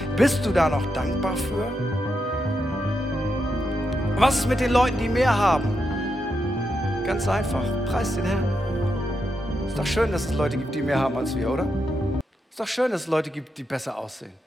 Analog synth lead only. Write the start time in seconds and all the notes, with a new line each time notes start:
Already playing: D5
0.46 B4
0.99 D5
1.26 C5
1.52 B4
2.06 D#5
2.59 D5
3.12 C5
3.38 D#5
4.18 F5
5.77 G#5
6.30 G5
7.10 F5
7.37 D5
7.90 D5
8.43 C5
8.96 A#4